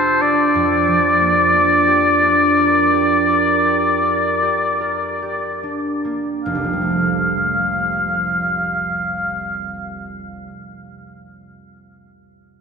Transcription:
Already playing: D4 F4 G4 C5
0.21 D4 D5
0.55 F2
0.88 F3
1.20 A#3
1.54 D4
1.87 G4
2.22 D4
2.57 A#4
2.92 G4
3.29 A#4
3.66 G4
4.04 A#4
4.42 G4
4.81 A#4
5.22 G4
5.63 D4
6.05 A#3
6.44 F1 F5
6.55 C2
6.64 F3
6.73 G3
6.82 A3
6.91 C4

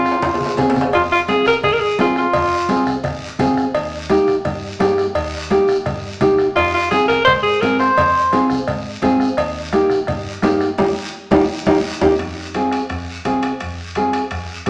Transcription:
Already playing: C4 F4 G#4
0.05 bombo rim, short guiro
0.11 high timbale
0.22 F1, bombo low, bombo rim, low conga, high timbale, long guiro
0.34 low timbale
0.40 G#1, low conga
0.46 low timbale
0.57 G1 C4 F4 G#4, bombo low, bombo rim, low conga, low timbale, short guiro
0.70 low timbale
0.75 F1, bombo rim, low conga, short guiro
0.81 low timbale
0.93 F1 F4, bombo low, bombo rim, cowbell, high conga, long guiro
1.12 F4
1.28 C4 F4 G#4, bombo rim, cowbell, high conga, short guiro
1.46 C2 A#4, bombo rim, short guiro
1.63 G#1 G#4, bombo low, bombo rim, cowbell, high conga, low conga, long guiro
1.72 A#4
1.79 G#4
1.98 G#1 C4 F4 G#4, bombo rim, cowbell, high conga, low timbale, short guiro
2.16 F4, bombo rim, short guiro
2.33 F1, bombo low, bombo rim, cowbell, high conga, low conga, long guiro
2.68 C4 F4 G#4, bombo rim, cowbell, high conga, short guiro
2.86 C2, bombo rim, short guiro
3.04 G#1, bombo low, bombo rim, cowbell, high conga, low conga, long guiro
3.39 G#1 C4 F4 G#4, bombo low, bombo rim, cowbell, high conga, low conga, short guiro
3.57 bombo rim, short guiro
3.75 D#2, bombo low, bombo rim, cowbell, high conga, long guiro
4.10 A#3 D#4 G4, bombo rim, cowbell, high conga, short guiro
4.27 A#1, bombo rim, short guiro
4.45 G2, bombo low, bombo rim, cowbell, high conga, low conga, long guiro
4.79 G2 A#3 D#4 G4, bombo rim, cowbell, high conga, low timbale, short guiro
4.98 bombo rim, short guiro
5.15 D#2, bombo low, bombo rim, cowbell, high conga, long guiro
5.50 A#3 D#4 G4, bombo rim, cowbell, high conga, short guiro
5.68 A#1, bombo rim, short guiro
5.85 G2, bombo low, bombo rim, cowbell, high conga, low conga, long guiro
6.21 C2 A#3 D#4 G4, bombo low, bombo rim, cowbell, high conga, low conga, short guiro
6.38 bombo rim, short guiro
6.56 F2 F4, bombo low, bombo rim, cowbell, high conga, long guiro
6.74 F4
6.91 C4 F4 G#4, bombo rim, cowbell, high conga, short guiro
7.08 C2 A#4, bombo rim, short guiro
7.25 G#2 C5, bombo low, bombo rim, cowbell, high conga, low conga, long guiro
7.43 G#4
7.61 G#2 C4 F4 G#4 A#4, bombo rim, cowbell, high conga, short guiro
7.79 C5, bombo rim, short guiro
7.97 F2, bombo low, bombo rim, cowbell, high conga, low conga, long guiro
8.32 C4 F4 G#4, bombo rim, cowbell, high conga, short guiro
8.50 C2, bombo rim, short guiro
8.67 G#2, bombo low, bombo rim, cowbell, high conga, low conga, long guiro
9.02 G#2 C4 F4 G#4, bombo low, bombo rim, cowbell, high conga, short guiro
9.20 bombo rim, short guiro
9.37 D#2, bombo low, bombo rim, cowbell, high conga, long guiro
9.73 A#3 D#4 G4, bombo rim, cowbell, high conga, short guiro
9.90 A#1, bombo rim, short guiro
10.07 G2, bombo low, bombo rim, cowbell, high conga, low conga, long guiro
10.42 G2 A#3 D#4 G4, bombo rim, cowbell, high conga, low timbale, short guiro
10.60 bombo rim, short guiro
10.78 D#2 A#3 D#4 G4, bombo low, high conga, high timbale, long guiro
11.31 D#2 A#3 D#4 G4, bombo low, high conga, high timbale, long guiro
11.66 D#2 A#3 D#4 G4, bombo low, high conga, high timbale, long guiro
12.01 D#2 A#3 D#4 G4, bombo low, high conga, high timbale, long guiro
12.19 F2, bombo low, bombo rim, high conga, high timbale, long guiro
12.54 C4 F4 G#4, bombo rim, high conga, high timbale, short guiro
12.71 bombo rim, high timbale, short guiro
12.89 F2, bombo low, bombo rim, high conga, high timbale, long guiro
13.25 C2 C4 F4 G#4, bombo rim, high conga, high timbale, short guiro
13.42 bombo rim, high timbale, short guiro
13.60 F2, bombo low, bombo rim, high conga, high timbale, long guiro
13.95 C4 F4 G#4, bombo rim, high conga, high timbale, short guiro
14.13 bombo rim, high timbale, short guiro
14.31 F2, bombo low, bombo rim, high conga, high timbale, long guiro
14.66 bombo rim

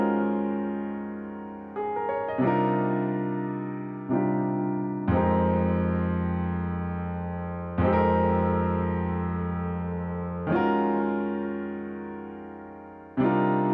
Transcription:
Already playing: D#3 G#3 C#4 F4 F#4 A#4 C5
1.76 G#4
1.96 A#4
2.09 C#5
2.28 D#5
2.38 C3 G3 D4
2.44 D#4 F4 A#4
4.09 C3 G3 D4 D#4 F4
4.13 G4
5.08 F2 G#3 C4
5.13 D#4 G4 A#4
7.78 F2 G#3 C4
7.83 D#4 G4 A4
7.93 A#4
10.47 D#3 G#3 C#4
10.52 F4 F#4 A#4
13.17 C3 G3 D4
13.22 D#4 F4 A#4

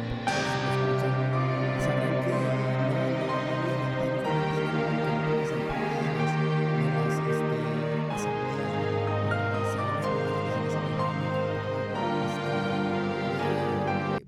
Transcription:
Already playing: F2 F3 C4 D4 A#4
0.26 C2 C3 D#3 G3 D#4 G4 C5 G5, concert bass drum, crash
0.31 C2
0.79 G2 C4 D4
1.32 G3 C4 D#4 F4 D5 D6
1.84 D#4 C5
2.31 C2 G#3 C4 D#4 C5 D#5 C6
2.81 G2 G3
3.28 D#4 C5 C6
3.77 D#4 C5
4.24 D#2 D#3 G3 A#3 G4 A#4 G5 A#5
4.73 A#2 F3 D#4 F5
5.22 G3 C4 D#4 G4 A#4 D#5
5.69 G#3 D#4 G#4 A#4 F5 G#5
6.19 D#2 A#3 G4 G5
6.67 A#2 C4 D#4 F5
7.16 A#3 D#4 A#4 D#5
7.63 A#3 D#4 A#4 D5
8.10 G#1 G#2 D#3 G#3 D#4 G#4 A#4 C5 G#5
8.57 D#3 A#3 C4 F5
9.07 C4 D#4 C5 D#5 D#6
9.31 F5 F6
9.54 A#3 A#4 D#5 D#6
9.77 D5 D6
10.00 G#2 G#3 C4 C5 F5 C6
10.05 D#3
10.49 D#3 A#3 D#5
10.97 C4 D#4 C5 F5 C6
11.46 G#3 A#4 D#5
11.93 G1 G2 D3 A#3 D4 F4 A#4 G5 A#5
12.42 D3 F3 A#3
12.88 F3 C4 F4 F5 D6
12.93 G4
13.37 A#3 G#4 A#4 D5 G#5
13.83 G2 D3 A#3 C4 G4 C5 G5

